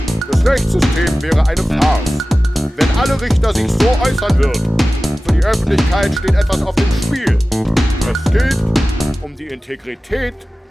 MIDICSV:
0, 0, Header, 1, 4, 480
1, 0, Start_track
1, 0, Tempo, 495868
1, 1277, Time_signature, 4, 2, 24, 8
1, 8953, End_track
2, 0, Start_track
2, 0, Title_t, "Fingered electric bass"
2, 0, Program_c, 0, 33
2, 78, Note_on_c, 0, 33, 89
2, 169, Note_off_c, 0, 33, 0
2, 318, Note_on_c, 0, 40, 79
2, 493, Note_off_c, 0, 40, 0
2, 557, Note_on_c, 0, 33, 86
2, 866, Note_off_c, 0, 33, 0
2, 1037, Note_on_c, 0, 38, 106
2, 1129, Note_off_c, 0, 38, 0
2, 1277, Note_on_c, 0, 38, 97
2, 1369, Note_off_c, 0, 38, 0
2, 1516, Note_on_c, 0, 33, 94
2, 1609, Note_off_c, 0, 33, 0
2, 1645, Note_on_c, 0, 38, 102
2, 1724, Note_off_c, 0, 38, 0
2, 1996, Note_on_c, 0, 38, 91
2, 2088, Note_off_c, 0, 38, 0
2, 2475, Note_on_c, 0, 38, 91
2, 2568, Note_off_c, 0, 38, 0
2, 2846, Note_on_c, 0, 33, 83
2, 2924, Note_off_c, 0, 33, 0
2, 2957, Note_on_c, 0, 33, 88
2, 3049, Note_off_c, 0, 33, 0
2, 3198, Note_on_c, 0, 33, 99
2, 3289, Note_off_c, 0, 33, 0
2, 3437, Note_on_c, 0, 45, 96
2, 3529, Note_off_c, 0, 45, 0
2, 3566, Note_on_c, 0, 33, 105
2, 3645, Note_off_c, 0, 33, 0
2, 3916, Note_on_c, 0, 33, 90
2, 4009, Note_off_c, 0, 33, 0
2, 4157, Note_on_c, 0, 40, 79
2, 4333, Note_off_c, 0, 40, 0
2, 4397, Note_on_c, 0, 33, 90
2, 4706, Note_off_c, 0, 33, 0
2, 4878, Note_on_c, 0, 38, 108
2, 4969, Note_off_c, 0, 38, 0
2, 5118, Note_on_c, 0, 38, 99
2, 5210, Note_off_c, 0, 38, 0
2, 5358, Note_on_c, 0, 33, 94
2, 5449, Note_off_c, 0, 33, 0
2, 5486, Note_on_c, 0, 38, 101
2, 5564, Note_off_c, 0, 38, 0
2, 5836, Note_on_c, 0, 38, 89
2, 5928, Note_off_c, 0, 38, 0
2, 6314, Note_on_c, 0, 38, 90
2, 6407, Note_off_c, 0, 38, 0
2, 6686, Note_on_c, 0, 33, 80
2, 6764, Note_off_c, 0, 33, 0
2, 6796, Note_on_c, 0, 33, 87
2, 6888, Note_off_c, 0, 33, 0
2, 7038, Note_on_c, 0, 33, 100
2, 7129, Note_off_c, 0, 33, 0
2, 7275, Note_on_c, 0, 45, 94
2, 7368, Note_off_c, 0, 45, 0
2, 7405, Note_on_c, 0, 33, 102
2, 7484, Note_off_c, 0, 33, 0
2, 7756, Note_on_c, 0, 33, 91
2, 7848, Note_off_c, 0, 33, 0
2, 7996, Note_on_c, 0, 40, 77
2, 8172, Note_off_c, 0, 40, 0
2, 8235, Note_on_c, 0, 33, 89
2, 8545, Note_off_c, 0, 33, 0
2, 8714, Note_on_c, 0, 38, 104
2, 8807, Note_off_c, 0, 38, 0
2, 8953, End_track
3, 0, Start_track
3, 0, Title_t, "Muted fingered electric bass strokes"
3, 1407, Note_on_c, 9, 29, 44
3, 1504, Note_off_c, 9, 29, 0
3, 2365, Note_on_c, 9, 29, 42
3, 2462, Note_off_c, 9, 29, 0
3, 6206, Note_on_c, 9, 29, 43
3, 6302, Note_off_c, 9, 29, 0
3, 8953, End_track
4, 0, Start_track
4, 0, Title_t, "Drums"
4, 78, Note_on_c, 9, 46, 106
4, 174, Note_off_c, 9, 46, 0
4, 208, Note_on_c, 9, 42, 40
4, 208, Note_on_c, 9, 76, 79
4, 305, Note_off_c, 9, 42, 0
4, 305, Note_off_c, 9, 76, 0
4, 317, Note_on_c, 9, 42, 83
4, 318, Note_on_c, 9, 36, 123
4, 414, Note_off_c, 9, 36, 0
4, 414, Note_off_c, 9, 42, 0
4, 447, Note_on_c, 9, 42, 55
4, 447, Note_on_c, 9, 76, 64
4, 544, Note_off_c, 9, 42, 0
4, 544, Note_off_c, 9, 76, 0
4, 557, Note_on_c, 9, 46, 107
4, 654, Note_off_c, 9, 46, 0
4, 796, Note_on_c, 9, 42, 84
4, 797, Note_on_c, 9, 36, 106
4, 797, Note_on_c, 9, 38, 124
4, 893, Note_off_c, 9, 38, 0
4, 893, Note_off_c, 9, 42, 0
4, 894, Note_off_c, 9, 36, 0
4, 927, Note_on_c, 9, 42, 56
4, 1024, Note_off_c, 9, 42, 0
4, 1037, Note_on_c, 9, 46, 109
4, 1133, Note_off_c, 9, 46, 0
4, 1168, Note_on_c, 9, 42, 37
4, 1264, Note_off_c, 9, 42, 0
4, 1277, Note_on_c, 9, 36, 127
4, 1277, Note_on_c, 9, 42, 82
4, 1374, Note_off_c, 9, 36, 0
4, 1374, Note_off_c, 9, 42, 0
4, 1408, Note_on_c, 9, 42, 53
4, 1504, Note_off_c, 9, 42, 0
4, 1517, Note_on_c, 9, 46, 108
4, 1614, Note_off_c, 9, 46, 0
4, 1758, Note_on_c, 9, 36, 114
4, 1758, Note_on_c, 9, 42, 84
4, 1759, Note_on_c, 9, 38, 127
4, 1854, Note_off_c, 9, 36, 0
4, 1855, Note_off_c, 9, 42, 0
4, 1856, Note_off_c, 9, 38, 0
4, 1889, Note_on_c, 9, 42, 55
4, 1985, Note_off_c, 9, 42, 0
4, 1999, Note_on_c, 9, 46, 110
4, 2095, Note_off_c, 9, 46, 0
4, 2129, Note_on_c, 9, 42, 39
4, 2129, Note_on_c, 9, 76, 81
4, 2226, Note_off_c, 9, 42, 0
4, 2226, Note_off_c, 9, 76, 0
4, 2238, Note_on_c, 9, 36, 124
4, 2239, Note_on_c, 9, 42, 82
4, 2334, Note_off_c, 9, 36, 0
4, 2335, Note_off_c, 9, 42, 0
4, 2369, Note_on_c, 9, 42, 54
4, 2369, Note_on_c, 9, 76, 63
4, 2466, Note_off_c, 9, 42, 0
4, 2466, Note_off_c, 9, 76, 0
4, 2479, Note_on_c, 9, 46, 108
4, 2576, Note_off_c, 9, 46, 0
4, 2718, Note_on_c, 9, 36, 107
4, 2719, Note_on_c, 9, 42, 82
4, 2720, Note_on_c, 9, 38, 127
4, 2815, Note_off_c, 9, 36, 0
4, 2816, Note_off_c, 9, 38, 0
4, 2816, Note_off_c, 9, 42, 0
4, 2850, Note_on_c, 9, 42, 55
4, 2946, Note_off_c, 9, 42, 0
4, 2959, Note_on_c, 9, 46, 112
4, 3056, Note_off_c, 9, 46, 0
4, 3090, Note_on_c, 9, 42, 37
4, 3187, Note_off_c, 9, 42, 0
4, 3198, Note_on_c, 9, 36, 127
4, 3200, Note_on_c, 9, 42, 80
4, 3295, Note_off_c, 9, 36, 0
4, 3297, Note_off_c, 9, 42, 0
4, 3330, Note_on_c, 9, 42, 52
4, 3427, Note_off_c, 9, 42, 0
4, 3439, Note_on_c, 9, 46, 111
4, 3536, Note_off_c, 9, 46, 0
4, 3678, Note_on_c, 9, 36, 114
4, 3680, Note_on_c, 9, 42, 79
4, 3681, Note_on_c, 9, 38, 123
4, 3775, Note_off_c, 9, 36, 0
4, 3777, Note_off_c, 9, 42, 0
4, 3778, Note_off_c, 9, 38, 0
4, 3809, Note_on_c, 9, 42, 53
4, 3906, Note_off_c, 9, 42, 0
4, 3918, Note_on_c, 9, 46, 113
4, 4015, Note_off_c, 9, 46, 0
4, 4049, Note_on_c, 9, 42, 37
4, 4049, Note_on_c, 9, 76, 84
4, 4146, Note_off_c, 9, 42, 0
4, 4146, Note_off_c, 9, 76, 0
4, 4158, Note_on_c, 9, 36, 126
4, 4158, Note_on_c, 9, 42, 81
4, 4255, Note_off_c, 9, 36, 0
4, 4255, Note_off_c, 9, 42, 0
4, 4288, Note_on_c, 9, 42, 52
4, 4288, Note_on_c, 9, 76, 65
4, 4385, Note_off_c, 9, 42, 0
4, 4385, Note_off_c, 9, 76, 0
4, 4398, Note_on_c, 9, 46, 111
4, 4495, Note_off_c, 9, 46, 0
4, 4638, Note_on_c, 9, 36, 111
4, 4638, Note_on_c, 9, 42, 79
4, 4639, Note_on_c, 9, 38, 124
4, 4734, Note_off_c, 9, 36, 0
4, 4735, Note_off_c, 9, 42, 0
4, 4736, Note_off_c, 9, 38, 0
4, 4767, Note_on_c, 9, 42, 51
4, 4864, Note_off_c, 9, 42, 0
4, 4877, Note_on_c, 9, 46, 115
4, 4974, Note_off_c, 9, 46, 0
4, 5007, Note_on_c, 9, 42, 35
4, 5104, Note_off_c, 9, 42, 0
4, 5117, Note_on_c, 9, 42, 78
4, 5118, Note_on_c, 9, 36, 125
4, 5214, Note_off_c, 9, 42, 0
4, 5215, Note_off_c, 9, 36, 0
4, 5247, Note_on_c, 9, 42, 51
4, 5344, Note_off_c, 9, 42, 0
4, 5357, Note_on_c, 9, 46, 110
4, 5454, Note_off_c, 9, 46, 0
4, 5597, Note_on_c, 9, 42, 75
4, 5598, Note_on_c, 9, 36, 113
4, 5598, Note_on_c, 9, 38, 119
4, 5694, Note_off_c, 9, 42, 0
4, 5695, Note_off_c, 9, 36, 0
4, 5695, Note_off_c, 9, 38, 0
4, 5727, Note_on_c, 9, 42, 51
4, 5824, Note_off_c, 9, 42, 0
4, 5837, Note_on_c, 9, 46, 106
4, 5934, Note_off_c, 9, 46, 0
4, 5968, Note_on_c, 9, 42, 36
4, 5968, Note_on_c, 9, 76, 86
4, 6065, Note_off_c, 9, 42, 0
4, 6065, Note_off_c, 9, 76, 0
4, 6077, Note_on_c, 9, 36, 124
4, 6077, Note_on_c, 9, 42, 78
4, 6174, Note_off_c, 9, 36, 0
4, 6174, Note_off_c, 9, 42, 0
4, 6209, Note_on_c, 9, 42, 51
4, 6209, Note_on_c, 9, 76, 67
4, 6306, Note_off_c, 9, 42, 0
4, 6306, Note_off_c, 9, 76, 0
4, 6317, Note_on_c, 9, 46, 110
4, 6414, Note_off_c, 9, 46, 0
4, 6557, Note_on_c, 9, 36, 109
4, 6557, Note_on_c, 9, 42, 77
4, 6558, Note_on_c, 9, 38, 120
4, 6654, Note_off_c, 9, 36, 0
4, 6654, Note_off_c, 9, 42, 0
4, 6655, Note_off_c, 9, 38, 0
4, 6688, Note_on_c, 9, 42, 51
4, 6785, Note_off_c, 9, 42, 0
4, 6798, Note_on_c, 9, 46, 111
4, 6895, Note_off_c, 9, 46, 0
4, 6928, Note_on_c, 9, 42, 35
4, 7025, Note_off_c, 9, 42, 0
4, 7037, Note_on_c, 9, 36, 120
4, 7038, Note_on_c, 9, 42, 78
4, 7134, Note_off_c, 9, 36, 0
4, 7135, Note_off_c, 9, 42, 0
4, 7168, Note_on_c, 9, 42, 51
4, 7265, Note_off_c, 9, 42, 0
4, 7279, Note_on_c, 9, 46, 108
4, 7376, Note_off_c, 9, 46, 0
4, 7517, Note_on_c, 9, 36, 111
4, 7519, Note_on_c, 9, 42, 79
4, 7520, Note_on_c, 9, 38, 120
4, 7614, Note_off_c, 9, 36, 0
4, 7616, Note_off_c, 9, 42, 0
4, 7617, Note_off_c, 9, 38, 0
4, 7649, Note_on_c, 9, 42, 51
4, 7746, Note_off_c, 9, 42, 0
4, 7759, Note_on_c, 9, 46, 104
4, 7856, Note_off_c, 9, 46, 0
4, 7889, Note_on_c, 9, 42, 35
4, 7889, Note_on_c, 9, 76, 90
4, 7986, Note_off_c, 9, 42, 0
4, 7986, Note_off_c, 9, 76, 0
4, 7997, Note_on_c, 9, 36, 118
4, 7999, Note_on_c, 9, 42, 78
4, 8093, Note_off_c, 9, 36, 0
4, 8096, Note_off_c, 9, 42, 0
4, 8130, Note_on_c, 9, 42, 50
4, 8130, Note_on_c, 9, 76, 70
4, 8226, Note_off_c, 9, 42, 0
4, 8226, Note_off_c, 9, 76, 0
4, 8238, Note_on_c, 9, 46, 108
4, 8335, Note_off_c, 9, 46, 0
4, 8477, Note_on_c, 9, 36, 106
4, 8477, Note_on_c, 9, 42, 76
4, 8478, Note_on_c, 9, 38, 116
4, 8574, Note_off_c, 9, 36, 0
4, 8574, Note_off_c, 9, 38, 0
4, 8574, Note_off_c, 9, 42, 0
4, 8607, Note_on_c, 9, 42, 53
4, 8704, Note_off_c, 9, 42, 0
4, 8717, Note_on_c, 9, 46, 107
4, 8814, Note_off_c, 9, 46, 0
4, 8848, Note_on_c, 9, 42, 36
4, 8945, Note_off_c, 9, 42, 0
4, 8953, End_track
0, 0, End_of_file